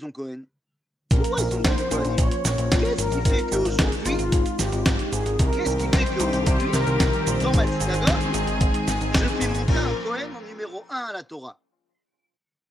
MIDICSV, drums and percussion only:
0, 0, Header, 1, 2, 480
1, 0, Start_track
1, 0, Tempo, 535714
1, 994, Time_signature, 4, 2, 24, 8
1, 11087, End_track
2, 0, Start_track
2, 0, Title_t, "Drums"
2, 994, Note_on_c, 9, 36, 117
2, 994, Note_on_c, 9, 42, 83
2, 994, Note_on_c, 9, 69, 35
2, 1083, Note_off_c, 9, 42, 0
2, 1083, Note_off_c, 9, 69, 0
2, 1084, Note_off_c, 9, 36, 0
2, 1114, Note_on_c, 9, 42, 41
2, 1114, Note_on_c, 9, 69, 19
2, 1204, Note_off_c, 9, 42, 0
2, 1204, Note_off_c, 9, 69, 0
2, 1233, Note_on_c, 9, 42, 37
2, 1233, Note_on_c, 9, 69, 67
2, 1323, Note_off_c, 9, 42, 0
2, 1323, Note_off_c, 9, 69, 0
2, 1354, Note_on_c, 9, 42, 37
2, 1354, Note_on_c, 9, 69, 27
2, 1444, Note_off_c, 9, 42, 0
2, 1444, Note_off_c, 9, 69, 0
2, 1474, Note_on_c, 9, 36, 107
2, 1474, Note_on_c, 9, 38, 122
2, 1474, Note_on_c, 9, 42, 94
2, 1474, Note_on_c, 9, 69, 39
2, 1564, Note_off_c, 9, 36, 0
2, 1564, Note_off_c, 9, 38, 0
2, 1564, Note_off_c, 9, 42, 0
2, 1564, Note_off_c, 9, 69, 0
2, 1594, Note_on_c, 9, 42, 39
2, 1594, Note_on_c, 9, 69, 20
2, 1684, Note_off_c, 9, 42, 0
2, 1684, Note_off_c, 9, 69, 0
2, 1714, Note_on_c, 9, 42, 67
2, 1714, Note_on_c, 9, 69, 64
2, 1803, Note_off_c, 9, 42, 0
2, 1803, Note_off_c, 9, 69, 0
2, 1833, Note_on_c, 9, 42, 39
2, 1833, Note_on_c, 9, 69, 28
2, 1923, Note_off_c, 9, 42, 0
2, 1923, Note_off_c, 9, 69, 0
2, 1954, Note_on_c, 9, 42, 96
2, 1954, Note_on_c, 9, 69, 38
2, 1955, Note_on_c, 9, 36, 113
2, 2043, Note_off_c, 9, 42, 0
2, 2043, Note_off_c, 9, 69, 0
2, 2044, Note_off_c, 9, 36, 0
2, 2074, Note_on_c, 9, 42, 42
2, 2074, Note_on_c, 9, 69, 20
2, 2164, Note_off_c, 9, 42, 0
2, 2164, Note_off_c, 9, 69, 0
2, 2194, Note_on_c, 9, 38, 37
2, 2194, Note_on_c, 9, 42, 69
2, 2194, Note_on_c, 9, 69, 73
2, 2284, Note_off_c, 9, 38, 0
2, 2284, Note_off_c, 9, 42, 0
2, 2284, Note_off_c, 9, 69, 0
2, 2314, Note_on_c, 9, 42, 40
2, 2314, Note_on_c, 9, 69, 27
2, 2404, Note_off_c, 9, 42, 0
2, 2404, Note_off_c, 9, 69, 0
2, 2434, Note_on_c, 9, 38, 116
2, 2434, Note_on_c, 9, 42, 97
2, 2434, Note_on_c, 9, 69, 39
2, 2435, Note_on_c, 9, 36, 119
2, 2524, Note_off_c, 9, 36, 0
2, 2524, Note_off_c, 9, 38, 0
2, 2524, Note_off_c, 9, 42, 0
2, 2524, Note_off_c, 9, 69, 0
2, 2555, Note_on_c, 9, 42, 40
2, 2555, Note_on_c, 9, 69, 18
2, 2645, Note_off_c, 9, 42, 0
2, 2645, Note_off_c, 9, 69, 0
2, 2674, Note_on_c, 9, 42, 67
2, 2674, Note_on_c, 9, 69, 69
2, 2764, Note_off_c, 9, 42, 0
2, 2764, Note_off_c, 9, 69, 0
2, 2795, Note_on_c, 9, 42, 43
2, 2795, Note_on_c, 9, 69, 29
2, 2884, Note_off_c, 9, 42, 0
2, 2884, Note_off_c, 9, 69, 0
2, 2914, Note_on_c, 9, 36, 109
2, 2914, Note_on_c, 9, 42, 89
2, 2914, Note_on_c, 9, 69, 33
2, 3004, Note_off_c, 9, 36, 0
2, 3004, Note_off_c, 9, 42, 0
2, 3004, Note_off_c, 9, 69, 0
2, 3035, Note_on_c, 9, 42, 39
2, 3035, Note_on_c, 9, 69, 18
2, 3124, Note_off_c, 9, 42, 0
2, 3124, Note_off_c, 9, 69, 0
2, 3154, Note_on_c, 9, 42, 38
2, 3154, Note_on_c, 9, 69, 64
2, 3244, Note_off_c, 9, 42, 0
2, 3244, Note_off_c, 9, 69, 0
2, 3274, Note_on_c, 9, 42, 39
2, 3274, Note_on_c, 9, 69, 27
2, 3363, Note_off_c, 9, 42, 0
2, 3363, Note_off_c, 9, 69, 0
2, 3393, Note_on_c, 9, 38, 121
2, 3393, Note_on_c, 9, 42, 95
2, 3393, Note_on_c, 9, 69, 38
2, 3394, Note_on_c, 9, 36, 113
2, 3483, Note_off_c, 9, 38, 0
2, 3483, Note_off_c, 9, 42, 0
2, 3483, Note_off_c, 9, 69, 0
2, 3484, Note_off_c, 9, 36, 0
2, 3514, Note_on_c, 9, 42, 42
2, 3514, Note_on_c, 9, 69, 20
2, 3604, Note_off_c, 9, 42, 0
2, 3604, Note_off_c, 9, 69, 0
2, 3634, Note_on_c, 9, 42, 64
2, 3634, Note_on_c, 9, 69, 67
2, 3723, Note_off_c, 9, 42, 0
2, 3723, Note_off_c, 9, 69, 0
2, 3754, Note_on_c, 9, 42, 40
2, 3754, Note_on_c, 9, 69, 28
2, 3843, Note_off_c, 9, 42, 0
2, 3843, Note_off_c, 9, 69, 0
2, 3873, Note_on_c, 9, 42, 93
2, 3873, Note_on_c, 9, 69, 37
2, 3874, Note_on_c, 9, 36, 118
2, 3963, Note_off_c, 9, 42, 0
2, 3963, Note_off_c, 9, 69, 0
2, 3964, Note_off_c, 9, 36, 0
2, 3993, Note_on_c, 9, 42, 45
2, 3993, Note_on_c, 9, 69, 20
2, 4083, Note_off_c, 9, 42, 0
2, 4083, Note_off_c, 9, 69, 0
2, 4113, Note_on_c, 9, 38, 40
2, 4113, Note_on_c, 9, 42, 68
2, 4113, Note_on_c, 9, 69, 65
2, 4203, Note_off_c, 9, 38, 0
2, 4203, Note_off_c, 9, 42, 0
2, 4203, Note_off_c, 9, 69, 0
2, 4233, Note_on_c, 9, 42, 40
2, 4233, Note_on_c, 9, 69, 27
2, 4323, Note_off_c, 9, 42, 0
2, 4323, Note_off_c, 9, 69, 0
2, 4353, Note_on_c, 9, 38, 118
2, 4353, Note_on_c, 9, 42, 92
2, 4353, Note_on_c, 9, 69, 38
2, 4354, Note_on_c, 9, 36, 127
2, 4442, Note_off_c, 9, 38, 0
2, 4442, Note_off_c, 9, 42, 0
2, 4442, Note_off_c, 9, 69, 0
2, 4444, Note_off_c, 9, 36, 0
2, 4472, Note_on_c, 9, 42, 40
2, 4472, Note_on_c, 9, 69, 19
2, 4562, Note_off_c, 9, 42, 0
2, 4562, Note_off_c, 9, 69, 0
2, 4593, Note_on_c, 9, 42, 66
2, 4593, Note_on_c, 9, 69, 61
2, 4682, Note_off_c, 9, 42, 0
2, 4682, Note_off_c, 9, 69, 0
2, 4713, Note_on_c, 9, 42, 43
2, 4713, Note_on_c, 9, 69, 27
2, 4802, Note_off_c, 9, 42, 0
2, 4802, Note_off_c, 9, 69, 0
2, 4832, Note_on_c, 9, 42, 91
2, 4832, Note_on_c, 9, 69, 36
2, 4834, Note_on_c, 9, 36, 125
2, 4922, Note_off_c, 9, 42, 0
2, 4922, Note_off_c, 9, 69, 0
2, 4924, Note_off_c, 9, 36, 0
2, 4952, Note_on_c, 9, 42, 38
2, 4952, Note_on_c, 9, 69, 19
2, 5042, Note_off_c, 9, 42, 0
2, 5042, Note_off_c, 9, 69, 0
2, 5072, Note_on_c, 9, 42, 37
2, 5072, Note_on_c, 9, 69, 64
2, 5162, Note_off_c, 9, 42, 0
2, 5162, Note_off_c, 9, 69, 0
2, 5193, Note_on_c, 9, 42, 37
2, 5193, Note_on_c, 9, 69, 26
2, 5282, Note_off_c, 9, 42, 0
2, 5282, Note_off_c, 9, 69, 0
2, 5313, Note_on_c, 9, 38, 126
2, 5313, Note_on_c, 9, 42, 99
2, 5313, Note_on_c, 9, 69, 40
2, 5314, Note_on_c, 9, 36, 116
2, 5403, Note_off_c, 9, 38, 0
2, 5403, Note_off_c, 9, 42, 0
2, 5403, Note_off_c, 9, 69, 0
2, 5404, Note_off_c, 9, 36, 0
2, 5433, Note_on_c, 9, 42, 42
2, 5433, Note_on_c, 9, 69, 18
2, 5523, Note_off_c, 9, 42, 0
2, 5523, Note_off_c, 9, 69, 0
2, 5553, Note_on_c, 9, 42, 64
2, 5553, Note_on_c, 9, 69, 66
2, 5642, Note_off_c, 9, 42, 0
2, 5642, Note_off_c, 9, 69, 0
2, 5673, Note_on_c, 9, 42, 40
2, 5673, Note_on_c, 9, 69, 29
2, 5762, Note_off_c, 9, 42, 0
2, 5762, Note_off_c, 9, 69, 0
2, 5792, Note_on_c, 9, 42, 93
2, 5792, Note_on_c, 9, 69, 36
2, 5794, Note_on_c, 9, 36, 119
2, 5882, Note_off_c, 9, 42, 0
2, 5882, Note_off_c, 9, 69, 0
2, 5884, Note_off_c, 9, 36, 0
2, 5913, Note_on_c, 9, 42, 44
2, 5913, Note_on_c, 9, 69, 19
2, 6002, Note_off_c, 9, 42, 0
2, 6002, Note_off_c, 9, 69, 0
2, 6033, Note_on_c, 9, 38, 40
2, 6033, Note_on_c, 9, 42, 70
2, 6033, Note_on_c, 9, 69, 66
2, 6123, Note_off_c, 9, 38, 0
2, 6123, Note_off_c, 9, 42, 0
2, 6123, Note_off_c, 9, 69, 0
2, 6153, Note_on_c, 9, 42, 37
2, 6153, Note_on_c, 9, 69, 27
2, 6243, Note_off_c, 9, 42, 0
2, 6243, Note_off_c, 9, 69, 0
2, 6273, Note_on_c, 9, 38, 117
2, 6273, Note_on_c, 9, 42, 91
2, 6273, Note_on_c, 9, 69, 37
2, 6274, Note_on_c, 9, 36, 123
2, 6362, Note_off_c, 9, 38, 0
2, 6362, Note_off_c, 9, 42, 0
2, 6362, Note_off_c, 9, 69, 0
2, 6364, Note_off_c, 9, 36, 0
2, 6393, Note_on_c, 9, 42, 38
2, 6393, Note_on_c, 9, 69, 18
2, 6482, Note_off_c, 9, 42, 0
2, 6482, Note_off_c, 9, 69, 0
2, 6513, Note_on_c, 9, 42, 65
2, 6513, Note_on_c, 9, 69, 61
2, 6603, Note_off_c, 9, 42, 0
2, 6603, Note_off_c, 9, 69, 0
2, 6633, Note_on_c, 9, 42, 39
2, 6633, Note_on_c, 9, 69, 28
2, 6723, Note_off_c, 9, 42, 0
2, 6723, Note_off_c, 9, 69, 0
2, 6753, Note_on_c, 9, 42, 86
2, 6753, Note_on_c, 9, 69, 35
2, 6754, Note_on_c, 9, 36, 116
2, 6842, Note_off_c, 9, 42, 0
2, 6842, Note_off_c, 9, 69, 0
2, 6844, Note_off_c, 9, 36, 0
2, 6873, Note_on_c, 9, 42, 37
2, 6873, Note_on_c, 9, 69, 19
2, 6962, Note_off_c, 9, 42, 0
2, 6962, Note_off_c, 9, 69, 0
2, 6993, Note_on_c, 9, 42, 37
2, 6993, Note_on_c, 9, 69, 68
2, 7082, Note_off_c, 9, 42, 0
2, 7082, Note_off_c, 9, 69, 0
2, 7113, Note_on_c, 9, 42, 37
2, 7113, Note_on_c, 9, 69, 28
2, 7202, Note_off_c, 9, 42, 0
2, 7202, Note_off_c, 9, 69, 0
2, 7233, Note_on_c, 9, 38, 126
2, 7233, Note_on_c, 9, 42, 91
2, 7233, Note_on_c, 9, 69, 39
2, 7234, Note_on_c, 9, 36, 118
2, 7322, Note_off_c, 9, 38, 0
2, 7322, Note_off_c, 9, 42, 0
2, 7322, Note_off_c, 9, 69, 0
2, 7324, Note_off_c, 9, 36, 0
2, 7353, Note_on_c, 9, 42, 37
2, 7353, Note_on_c, 9, 69, 19
2, 7443, Note_off_c, 9, 42, 0
2, 7443, Note_off_c, 9, 69, 0
2, 7473, Note_on_c, 9, 42, 62
2, 7473, Note_on_c, 9, 69, 63
2, 7563, Note_off_c, 9, 42, 0
2, 7563, Note_off_c, 9, 69, 0
2, 7593, Note_on_c, 9, 42, 38
2, 7593, Note_on_c, 9, 69, 29
2, 7682, Note_off_c, 9, 42, 0
2, 7682, Note_off_c, 9, 69, 0
2, 7713, Note_on_c, 9, 42, 88
2, 7713, Note_on_c, 9, 69, 37
2, 7714, Note_on_c, 9, 36, 115
2, 7802, Note_off_c, 9, 42, 0
2, 7802, Note_off_c, 9, 69, 0
2, 7804, Note_off_c, 9, 36, 0
2, 7833, Note_on_c, 9, 42, 42
2, 7833, Note_on_c, 9, 69, 20
2, 7923, Note_off_c, 9, 42, 0
2, 7923, Note_off_c, 9, 69, 0
2, 7954, Note_on_c, 9, 38, 40
2, 7954, Note_on_c, 9, 42, 67
2, 7954, Note_on_c, 9, 69, 71
2, 8043, Note_off_c, 9, 38, 0
2, 8043, Note_off_c, 9, 42, 0
2, 8043, Note_off_c, 9, 69, 0
2, 8074, Note_on_c, 9, 42, 37
2, 8074, Note_on_c, 9, 69, 28
2, 8163, Note_off_c, 9, 42, 0
2, 8163, Note_off_c, 9, 69, 0
2, 8194, Note_on_c, 9, 36, 124
2, 8194, Note_on_c, 9, 38, 122
2, 8194, Note_on_c, 9, 42, 87
2, 8194, Note_on_c, 9, 69, 35
2, 8283, Note_off_c, 9, 38, 0
2, 8283, Note_off_c, 9, 42, 0
2, 8283, Note_off_c, 9, 69, 0
2, 8284, Note_off_c, 9, 36, 0
2, 8314, Note_on_c, 9, 42, 40
2, 8314, Note_on_c, 9, 69, 18
2, 8404, Note_off_c, 9, 42, 0
2, 8404, Note_off_c, 9, 69, 0
2, 8433, Note_on_c, 9, 42, 65
2, 8433, Note_on_c, 9, 69, 64
2, 8523, Note_off_c, 9, 42, 0
2, 8523, Note_off_c, 9, 69, 0
2, 8554, Note_on_c, 9, 42, 40
2, 8554, Note_on_c, 9, 69, 28
2, 8643, Note_off_c, 9, 42, 0
2, 8643, Note_off_c, 9, 69, 0
2, 8674, Note_on_c, 9, 36, 110
2, 8674, Note_on_c, 9, 49, 78
2, 8763, Note_off_c, 9, 49, 0
2, 8764, Note_off_c, 9, 36, 0
2, 11087, End_track
0, 0, End_of_file